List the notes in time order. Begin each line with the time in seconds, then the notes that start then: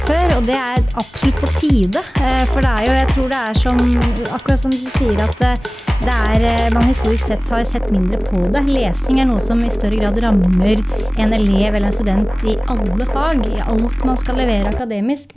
0.07 C2, cross-stick, closed hi-hat, open hi-hat
0.21 closed hi-hat
0.30 kick, snare, clap, closed hi-hat
0.44 closed hi-hat
0.53 cross-stick, closed hi-hat, open hi-hat
0.67 closed hi-hat
0.76 kick, closed hi-hat
0.90 closed hi-hat
1.00 closed hi-hat, open hi-hat
1.14 snare
1.23 D#2, kick, snare, clap, closed hi-hat
1.37 cross-stick, closed hi-hat
1.46 closed hi-hat, open hi-hat
1.60 closed hi-hat
1.70 kick, closed hi-hat
1.83 closed hi-hat
1.93 snare, closed hi-hat, open hi-hat
2.07 closed hi-hat
2.16 kick, snare, clap, closed hi-hat
2.30 A#1, closed hi-hat
2.39 closed hi-hat, open hi-hat
2.53 closed hi-hat
2.63 kick, closed hi-hat
2.77 clap, closed hi-hat
2.86 C2, closed hi-hat, open hi-hat
3.00 closed hi-hat
3.09 C2, kick, snare, clap, closed hi-hat
3.23 closed hi-hat
3.32 closed hi-hat, open hi-hat
3.46 closed hi-hat
3.56 C2, kick, closed hi-hat
3.70 closed hi-hat
3.79 C2, cross-stick, closed hi-hat, open hi-hat
3.93 closed hi-hat
4.02 kick, snare, clap, closed hi-hat
4.16 closed hi-hat
4.25 cross-stick, closed hi-hat, open hi-hat
4.39 closed hi-hat
4.49 kick, closed hi-hat
4.63 closed hi-hat
4.72 closed hi-hat, open hi-hat
4.86 snare
4.95 D#2, kick, snare, clap, closed hi-hat
5.09 cross-stick, closed hi-hat
5.18 open hi-hat
5.32 closed hi-hat
5.42 kick, closed hi-hat
5.56 closed hi-hat
5.65 cross-stick, snare, closed hi-hat, open hi-hat
5.79 closed hi-hat
5.88 kick, snare, clap, closed hi-hat
6.02 A#1, closed hi-hat
6.11 closed hi-hat, open hi-hat
6.25 closed hi-hat
6.35 D#2, kick, snare, closed hi-hat
6.49 clap, closed hi-hat
6.58 C2, closed hi-hat, open hi-hat
6.72 cross-stick, closed hi-hat
6.81 kick, clap, closed hi-hat
6.95 closed hi-hat
7.04 C2, open hi-hat
7.18 closed hi-hat
7.28 F1, closed hi-hat
7.42 closed hi-hat
7.51 closed hi-hat
7.65 closed hi-hat
7.74 closed hi-hat
7.88 closed hi-hat
7.98 closed hi-hat
8.11 closed hi-hat
8.21 closed hi-hat
8.35 closed hi-hat
8.44 closed hi-hat
8.58 snare
8.67 closed hi-hat
8.81 closed hi-hat
8.91 closed hi-hat
9.04 closed hi-hat
9.14 closed hi-hat
9.28 closed hi-hat
9.37 snare, closed hi-hat
9.51 closed hi-hat
9.60 closed hi-hat
9.74 closed hi-hat
9.84 closed hi-hat
9.98 closed hi-hat
10.07 closed hi-hat
10.21 closed hi-hat
10.30 closed hi-hat
10.44 closed hi-hat
10.53 closed hi-hat
10.67 closed hi-hat
10.77 closed hi-hat
10.91 closed hi-hat
11.00 closed hi-hat
11.14 closed hi-hat
11.23 closed hi-hat
11.37 closed hi-hat
11.46 closed hi-hat
11.60 closed hi-hat
11.70 closed hi-hat
11.84 closed hi-hat
11.93 closed hi-hat
12.07 closed hi-hat
12.16 closed hi-hat
12.30 snare
12.39 closed hi-hat
12.53 closed hi-hat
12.63 closed hi-hat
12.77 closed hi-hat
12.86 closed hi-hat
13.00 closed hi-hat
13.09 snare, closed hi-hat
13.23 closed hi-hat
13.32 closed hi-hat
13.46 closed hi-hat
13.56 closed hi-hat
13.70 closed hi-hat
13.79 closed hi-hat
13.93 closed hi-hat
14.02 closed hi-hat
14.16 closed hi-hat
14.25 closed hi-hat
14.39 closed hi-hat
14.49 closed hi-hat
14.63 closed hi-hat
14.72 C2, closed hi-hat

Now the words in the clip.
før. Og det er absolutt på tide. Eh, for det er jo, jeg tror det er som Akkurat som du sier at eh, det er, eh, man historisk sett har sett mindre på det. Lesing er noe som i større grad rammer en elev eller en student i alle fag. I alt man skal levere akademisk.